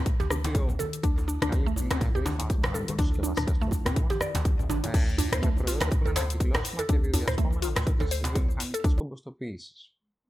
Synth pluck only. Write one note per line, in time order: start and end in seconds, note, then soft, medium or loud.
0.20 0.29 G4 loud
0.30 0.44 D4 medium
0.79 0.87 A4 medium
1.03 1.16 D4 loud
1.28 1.41 D4 medium
1.42 1.51 D4 loud
1.66 1.76 A3 loud
1.91 2.01 C4 medium
2.15 2.25 G4 medium
2.26 2.39 D4 medium
2.74 2.82 A4 medium
2.99 3.11 D4 loud
3.23 3.36 D4 medium
3.37 3.46 D4 loud
3.62 3.71 A3 loud
3.86 3.96 C4 medium
4.10 4.20 G4 loud
4.21 4.33 D5 medium
4.70 4.82 D4 medium
4.94 5.07 D4 medium
5.18 5.26 D4 medium
5.32 5.38 C5 medium
5.43 5.55 A3 loud
5.67 5.80 F4 medium
6.06 6.11 A4 medium
6.16 6.29 C5 medium
6.79 6.88 A4 medium
6.89 7.02 D4 medium
7.14 7.21 D4 medium
7.28 7.33 C5 medium
7.38 7.50 A3 loud
7.62 7.75 F4 medium
8.01 8.06 A4 medium
8.11 8.24 C5 medium
8.74 8.83 A4 medium
8.84 8.97 D4 medium